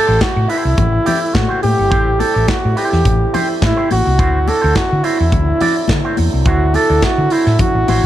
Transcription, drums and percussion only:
0.21 kick loud
0.21 snare loud
0.21 clap medium
0.21 closed hi-hat medium
0.21 high conga medium
0.50 open hi-hat medium
0.78 kick loud
0.78 closed hi-hat medium
0.78 muted conga medium
0.78 low conga medium
1.06 open hi-hat medium
1.06 muted conga soft
1.06 low conga medium
1.35 kick loud
1.35 snare loud
1.35 clap medium
1.35 closed hi-hat medium
1.35 high conga medium
1.63 open hi-hat medium
1.63 high conga medium
1.92 kick loud
1.92 closed hi-hat medium
1.92 muted conga soft
2.20 open hi-hat medium
2.20 muted conga medium
2.48 kick loud
2.48 snare loud
2.48 clap medium
2.48 closed hi-hat medium
2.48 high conga medium
2.77 open hi-hat medium
2.92 snare soft
3.05 kick loud
3.05 closed hi-hat medium
3.05 muted conga soft
3.05 low conga medium
3.34 open hi-hat medium
3.34 muted conga medium
3.34 low conga medium
3.62 kick loud
3.62 snare loud
3.62 clap medium
3.62 closed hi-hat medium
3.62 high conga medium
3.91 open hi-hat medium
3.91 high conga medium
4.19 kick loud
4.19 closed hi-hat medium
4.48 open hi-hat medium
4.48 muted conga medium
4.75 kick loud
4.75 snare loud
4.75 clap medium
4.75 closed hi-hat medium
4.75 high conga medium
5.04 open hi-hat medium
5.32 kick loud
5.32 closed hi-hat medium
5.32 muted conga soft
5.32 low conga medium
5.61 open hi-hat medium
5.61 muted conga soft
5.61 low conga medium
5.88 kick loud
5.88 snare loud
5.88 clap medium
5.88 closed hi-hat medium
5.88 high conga medium
6.17 open hi-hat medium
6.17 high conga medium
6.45 kick loud
6.45 closed hi-hat medium
6.45 muted conga soft
6.74 open hi-hat medium
6.74 muted conga soft
7.02 kick loud
7.02 snare loud
7.02 clap medium
7.02 closed hi-hat medium
7.02 high conga medium
7.30 open hi-hat medium
7.46 snare soft
7.59 kick loud
7.59 closed hi-hat medium
7.59 muted conga soft
7.59 low conga medium
7.88 open hi-hat medium
7.88 muted conga soft
7.88 low conga medium

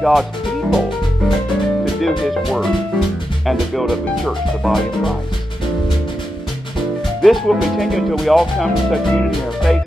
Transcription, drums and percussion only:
0.15 snare medium
0.15 hi-hat pedal medium
0.33 snare soft
0.43 brush sweep soft
0.43 snare soft
0.72 snare medium
0.72 hi-hat pedal medium
0.91 snare soft
1.02 brush sweep soft
1.02 snare soft
1.30 snare medium
1.30 hi-hat pedal medium
1.48 snare soft
1.59 brush sweep soft
1.59 snare soft
1.87 snare medium
1.87 hi-hat pedal medium
2.16 brush sweep soft
2.16 snare soft
2.44 snare medium
2.44 hi-hat pedal medium
2.62 snare soft
2.73 brush sweep medium
2.73 snare soft
3.01 snare medium
3.01 hi-hat pedal medium
3.19 snare soft
3.30 brush sweep soft
3.30 snare soft
3.59 snare medium
3.59 hi-hat pedal medium
3.88 brush sweep soft
3.88 snare soft
4.17 snare medium
4.17 hi-hat pedal soft
4.34 snare soft
4.46 brush sweep soft
4.46 snare soft
4.74 snare medium
4.74 hi-hat pedal medium
4.92 snare soft
5.04 brush sweep soft
5.04 snare soft
5.32 snare medium
5.32 hi-hat pedal medium
5.50 snare soft
5.61 brush sweep soft
5.61 snare soft
5.78 kick medium
5.90 snare medium
5.90 hi-hat pedal medium
6.07 snare soft
6.19 brush sweep soft
6.19 snare soft
6.47 snare medium
6.47 hi-hat pedal medium
6.65 snare soft
6.76 brush sweep soft
6.76 snare soft
7.04 snare medium
7.04 hi-hat pedal medium
7.22 snare soft
7.33 brush sweep soft
7.33 snare soft
7.61 snare medium
7.61 hi-hat pedal soft
7.78 snare soft
7.90 brush sweep soft
7.90 snare soft
8.18 snare medium
8.18 hi-hat pedal medium
8.36 snare soft
8.47 brush sweep soft
8.47 snare soft
8.76 snare medium
8.76 hi-hat pedal medium
8.94 snare soft
9.04 brush sweep soft
9.04 snare soft
9.33 snare medium
9.33 hi-hat pedal medium
9.50 snare soft
9.61 brush sweep soft
9.61 snare soft

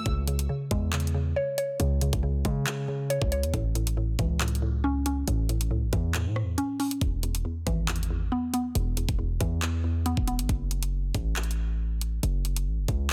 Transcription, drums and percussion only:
0.06 kick loud
0.06 closed hi-hat medium
0.28 closed hi-hat medium
0.39 closed hi-hat medium
0.71 kick loud
0.71 closed hi-hat medium
0.93 clap loud
0.93 closed hi-hat medium
1.00 closed hi-hat medium
1.07 closed hi-hat soft
1.58 closed hi-hat medium
1.80 closed hi-hat medium
2.01 closed hi-hat medium
2.13 kick medium
2.13 closed hi-hat medium
2.45 kick loud
2.45 closed hi-hat medium
2.67 clap loud
2.67 closed hi-hat medium
3.10 closed hi-hat medium
3.22 kick medium
3.32 closed hi-hat medium
3.43 closed hi-hat medium
3.54 kick loud
3.54 closed hi-hat medium
3.75 closed hi-hat medium
3.87 closed hi-hat medium
4.19 kick loud
4.19 closed hi-hat medium
4.41 clap loud
4.41 closed hi-hat medium
4.48 closed hi-hat medium
4.55 closed hi-hat soft
5.06 closed hi-hat medium
5.28 closed hi-hat medium
5.49 closed hi-hat medium
5.61 closed hi-hat medium
5.93 kick loud
5.93 closed hi-hat medium
6.14 clap loud
6.14 closed hi-hat medium
6.36 cross-stick medium
6.58 closed hi-hat medium
6.80 open hi-hat medium
6.91 closed hi-hat medium
7.01 kick loud
7.01 closed hi-hat medium
7.23 closed hi-hat medium
7.35 closed hi-hat medium
7.67 kick loud
7.67 closed hi-hat medium
7.88 clap loud
7.88 closed hi-hat medium
7.96 closed hi-hat medium
8.03 closed hi-hat soft
8.54 closed hi-hat medium
8.75 closed hi-hat medium
8.97 closed hi-hat medium
9.09 kick medium
9.09 closed hi-hat medium
9.41 kick loud
9.41 closed hi-hat medium
9.62 clap loud
9.62 closed hi-hat medium
10.06 closed hi-hat medium
10.17 kick medium
10.28 closed hi-hat medium
10.39 closed hi-hat medium
10.49 kick loud
10.49 closed hi-hat medium
10.71 closed hi-hat medium
10.83 closed hi-hat medium
11.14 kick loud
11.14 closed hi-hat medium
11.36 clap loud
11.36 closed hi-hat medium
11.43 closed hi-hat medium
11.51 closed hi-hat soft
12.01 closed hi-hat medium
12.23 closed hi-hat medium
12.45 closed hi-hat medium
12.56 closed hi-hat medium
12.88 kick medium
12.88 closed hi-hat medium

